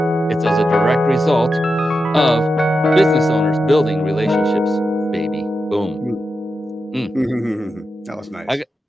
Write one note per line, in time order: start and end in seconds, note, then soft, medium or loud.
0.00 0.30 E3 medium
0.00 0.30 E4 medium
0.00 0.31 G#4 medium
0.00 0.31 C#5 medium
0.00 0.31 F#5 loud
0.45 0.66 E3 medium
0.45 0.66 E4 medium
0.45 0.66 G#4 medium
0.45 0.66 C#5 medium
0.45 0.67 G#5 medium
0.71 1.56 E3 medium
0.71 1.56 E4 medium
0.71 1.56 G#4 medium
0.71 1.57 C#5 medium
0.71 1.57 F#5 medium
1.52 1.63 G#6 medium
1.64 1.77 E6 medium
1.79 1.90 D#6 medium
1.90 2.04 C#6 medium
2.05 2.30 B5 medium
2.16 2.48 D#3 medium
2.16 2.49 D#4 medium
2.16 2.49 A#4 medium
2.16 2.49 C#5 medium
2.16 2.49 F#5 medium
2.57 2.78 D#3 medium
2.57 2.78 D#4 medium
2.57 2.79 A#4 medium
2.57 2.79 C#5 medium
2.57 2.79 F#5 medium
2.84 3.68 D#3 medium
2.84 3.68 D#4 medium
2.84 3.69 A#4 medium
2.84 3.69 C#5 medium
2.84 2.91 E5 medium
2.92 3.72 F#5 loud
4.25 8.44 G#3 medium
4.25 8.46 D#4 medium
4.29 8.48 A#4 medium
4.29 8.49 B4 medium
4.34 8.49 F#5 medium